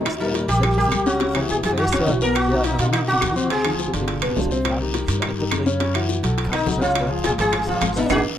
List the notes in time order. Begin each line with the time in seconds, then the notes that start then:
Already playing: D#2
0.01 low bongo
0.05 D#4, high bongo, high timbale, long guiro, claves
0.20 G3 D#4 G4 A#4
0.34 high bongo, high timbale, short guiro
0.48 A#1 G3 G4 A#4, high bongo, high timbale, short guiro
0.63 high bongo, high timbale, long guiro, claves
0.77 G3 G4 A#4, high bongo
0.91 C#2, high bongo, low bongo, high timbale, short guiro, claves
1.06 C#3 C#4 F#4 C#5, high bongo, short guiro
1.20 C#3 C#4 C#5, high bongo, high timbale, long guiro
1.35 E3 E4 G#4, high timbale, claves
1.49 G#4, high bongo, short guiro
1.63 F#2 E3 E4 F#4 G#4, high bongo, high timbale, short guiro
1.78 F#4, high bongo, high timbale, long guiro
1.92 C2 C#3 C#4 C#5, high bongo, high timbale, claves
2.07 B1 E3 E4 F#4, high bongo, low bongo, low timbale, short guiro
2.21 B2 B3 A#4 B4, high bongo, short guiro
2.35 F#4, high bongo, high timbale, long guiro, claves
2.51 D#3 D#4 F#4
2.64 D#4, high bongo, high timbale, short guiro
2.79 B2 D#3 D#4 F4 F#4, high bongo, high timbale, short guiro
2.93 D#4, high bongo, high timbale, long guiro, claves
3.07 D#3 D#4 F#4, high bongo
3.21 D2, high bongo, low bongo, high timbale, short guiro, claves
3.36 C3 C4 C5, high bongo, short guiro
3.50 C3 C4 G#4 C5, high bongo, high timbale, long guiro
3.65 F3 F4 G#4, high timbale, claves
3.79 high bongo, short guiro
3.93 G1 D3 D4 F4, high bongo, high timbale, short guiro
4.08 high bongo, high timbale, long guiro
4.22 B1 B2 B3 B4, high bongo, high timbale, claves
4.36 C2 D3 D4 F4, high bongo, low bongo, low timbale, short guiro
4.51 C3 C4 C5, high bongo, short guiro
4.65 high bongo, high timbale, long guiro, claves
4.80 D#3 D#4 G4
4.94 high bongo, high timbale, short guiro
5.08 G2 D#3 D#4 G4, high bongo, high timbale, short guiro
5.22 high bongo, high timbale, long guiro, claves
5.37 D#3 D#4 G4, high bongo
5.51 F#2, high bongo, low bongo, high timbale, short guiro, claves
5.66 C#3 C#4 C#5, high bongo, short guiro
5.80 C#3 C#4 C#5, high bongo, high timbale, long guiro
5.94 E3 E4 F#4, high timbale, claves
6.09 high bongo, short guiro
6.23 B1 F#3 F#4 A4, high bongo, high timbale, short guiro
6.38 high bongo, high timbale, long guiro
6.52 B1 D#3 D#4 D#5, high bongo, high timbale, claves
6.66 C#2 F#3 F#4 A4, high bongo, low bongo, short guiro
6.81 C#3 C#4 F4 C#5, high bongo, short guiro
6.95 high bongo, high timbale, long guiro, claves
7.09 F3 F4 G#4
7.24 G#4, high bongo, high timbale, short guiro
7.38 G#1 F3 F4 G#4, high bongo, high timbale, short guiro
7.52 high bongo, high timbale, long guiro, claves
7.67 F3 F4 G#4, high bongo
7.81 G#1, high bongo, low bongo, high timbale, short guiro, claves
7.96 B2 B3 D#4 B4, high bongo, short guiro
8.10 G#1 D#4 F#4 G#4, low bongo, high timbale, long guiro, claves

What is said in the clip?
was lernen. Selbst vom, vom Professor, der eine ruhige Kugel schiebt oder in sein Fach nichts weiterbringt, kann man, selbst dort kann man was rausziehen.